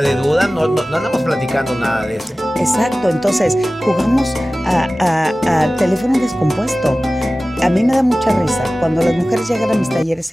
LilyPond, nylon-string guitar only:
\new Staff \with { instrumentName = "Nylon-string guitar" } { \time 4/4 \key g \major \tempo 4 = 167 <g b fis'>8 <b fis'>8 <g b fis'>4 r8 <g c' e'>8 <e g c' e'>8 <g c' e'>8 | <c e g b e'>8 <g b e'>8 <c e g b e'>4 r8 <a c' fis'>8 <d a c' fis'>8 <a c' fis'>8 | <g b fis'>8 <b fis'>8 <g b fis'>4 r8 <g c' e'>8 <e g c' e'>8 <g c' e'>8 | <c e g b e'>8 <g b e'>8 <c e g b e'>4 r8 <a c' fis'>8 <d a c' fis'>8 <a c' fis'>8 |
<g b fis'>8 <b fis'>8 <g b fis'>4 r8 <g c' e'>8 <e g c' e'>8 <g c' e'>8 | <c e g b e'>8 <g b e'>8 <c e g b e'>4 r8 <a c' fis'>8 <d a c' fis'>8 <a c' fis'>8 | <g b fis'>8 <b fis'>8 <g b fis'>4 r8 <g c' e'>8 <e g c' e'>8 <g c' e'>8 | }